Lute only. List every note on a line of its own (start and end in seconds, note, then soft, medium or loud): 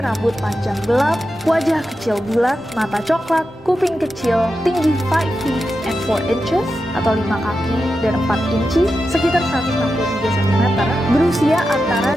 0.00 0.30 E4 soft
0.00 0.31 C5 soft
0.06 0.31 C3 soft
0.34 0.59 C3 medium
0.34 0.85 E4 soft
0.34 0.85 C5 soft
0.61 0.86 C3 soft
0.89 1.14 D3 soft
1.15 1.40 D3 soft
1.43 1.68 D3 soft
1.43 1.95 D4 soft
1.43 1.95 A4 soft
1.70 1.95 D3 soft
1.98 2.23 A#2 soft
1.98 2.50 D4 soft
1.98 2.50 G4 soft
2.26 2.51 A#2 soft
2.52 2.78 C3 soft
2.81 3.07 C3 soft
3.10 3.35 C3 soft
3.10 3.62 C4 soft
3.10 3.62 G4 soft
3.37 3.62 C3 soft
3.65 3.90 C3 soft
3.65 4.17 C4 soft
3.65 4.17 G4 soft
3.93 4.18 C3 soft
4.16 4.72 A3 medium
4.16 4.73 C4 medium
4.16 5.27 F4 medium
4.21 4.72 F2 medium
4.76 5.27 G2 medium
5.26 5.81 A3 medium
5.26 5.82 C4 medium
5.26 5.83 F4 medium
5.31 5.82 A2 medium
5.81 6.37 A#3 medium
5.81 6.38 C4 medium
5.81 7.46 G4 medium
5.86 6.37 G2 medium
6.41 6.92 A2 medium
6.96 7.47 G2 medium
7.46 8.54 A3 medium
7.46 8.54 C4 medium
7.46 8.55 A4 medium
7.50 8.01 F2 medium
8.04 8.55 A2 medium
8.55 9.10 C4 medium
8.55 9.11 G4 medium
9.10 10.18 A3 medium
9.10 10.19 C4 medium
9.10 10.74 F4 medium
9.15 9.65 F2 medium
9.69 10.19 A2 medium
10.23 10.74 G2 medium
10.74 11.82 A3 medium
10.74 11.82 D4 medium
10.74 11.84 F4 medium
10.78 11.29 F2 medium
11.32 11.83 A2 medium
11.83 12.14 G2 medium
11.83 12.14 D4 medium
11.83 12.14 E4 medium
11.83 12.14 A#4 medium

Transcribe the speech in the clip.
rambut panjang gelap, wajah kecil bulat, mata coklat, kuping kecil, tinggi 5 feet and 4 inches atau 5 kaki dan 4 inci, sekitar 163 cm, berusia antara